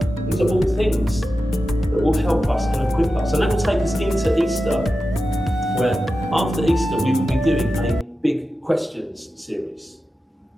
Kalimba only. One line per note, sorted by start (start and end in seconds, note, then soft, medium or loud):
0.02 0.16 F#3 medium
0.17 0.30 C4 medium
0.32 0.46 F#3 medium
0.48 0.61 F#3 medium
0.62 0.76 D4 medium
0.78 0.91 D4 medium
0.93 1.07 A3 medium
1.08 1.16 F#3 medium
1.23 1.37 C5 medium
1.38 1.51 D4 medium
1.53 1.68 A4 medium
1.69 1.82 D4 medium
1.83 1.97 D4 medium
1.99 2.13 A3 medium
2.13 2.22 D4 medium
2.29 2.42 A3 medium
2.43 2.58 A3 medium
2.59 2.67 G3 medium
2.74 2.88 C5 medium
2.89 3.03 E4 medium
3.03 3.19 G3 medium
3.19 3.33 C4 medium
3.34 3.49 G3 medium
3.50 3.64 G3 medium
3.64 3.79 E4 medium
3.80 3.93 E4 medium
3.94 4.09 A3 medium
4.10 4.19 G3 medium
4.25 4.39 C5 loud
4.41 4.54 E4 medium
4.55 4.70 G3 medium
4.71 4.84 C4 medium
4.86 5.00 F#3 loud
5.01 5.15 F#3 medium
5.16 5.30 D4 loud
5.32 5.45 D4 medium
5.47 5.61 G3 medium
5.62 5.71 F#3 medium
5.77 5.91 B4 loud
5.93 6.06 D4 medium
6.07 6.22 F#3 medium
6.23 6.36 B3 medium
6.38 6.52 F#3 loud
6.54 6.67 F#3 medium
6.68 6.82 D4 medium
6.84 6.97 D4 medium
6.98 7.12 G3 medium
7.14 7.22 F#3 medium
7.28 7.43 D5 loud
7.44 7.57 E4 medium
7.59 7.74 G#3 medium
7.74 7.88 D4 loud
7.89 8.01 G#3 loud